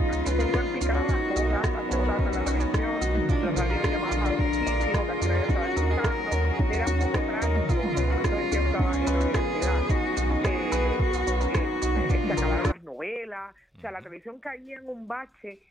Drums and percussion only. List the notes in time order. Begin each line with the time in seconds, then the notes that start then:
0.12 shaker
0.26 shaker
0.40 shaker
0.54 kick, cross-stick, shaker
0.81 shaker
1.09 kick, shaker
1.36 shaker
1.64 kick, cross-stick, shaker
1.91 shaker
2.19 kick
2.33 shaker
2.47 shaker
2.60 shaker
2.74 kick, cross-stick, shaker
3.02 shaker
3.15 mid tom
3.29 kick, shaker
3.43 mid tom
3.57 shaker
3.84 kick, cross-stick, shaker
4.12 shaker
4.26 shaker
4.39 kick
4.53 shaker
4.67 shaker
4.81 shaker
4.94 kick, cross-stick, shaker
5.22 shaker
5.49 kick, shaker
5.77 shaker
6.04 kick, cross-stick, shaker
6.32 shaker
6.59 kick
6.73 shaker
6.87 shaker
7.01 shaker
7.14 kick, cross-stick, shaker
7.42 shaker
7.56 mid tom
7.69 kick, shaker
7.83 mid tom
7.97 shaker
8.24 kick, cross-stick, shaker
8.52 shaker
8.79 kick
8.93 shaker
9.07 shaker
9.21 shaker
9.34 kick, cross-stick, shaker
9.62 shaker
9.89 kick, shaker
10.17 shaker
10.44 kick, cross-stick, shaker
10.72 shaker
11.00 kick
11.13 shaker
11.27 shaker
11.41 shaker
11.55 kick, cross-stick, shaker
11.82 shaker
11.96 mid tom
12.10 kick, shaker
12.24 mid tom
12.37 shaker
12.65 kick, cross-stick, shaker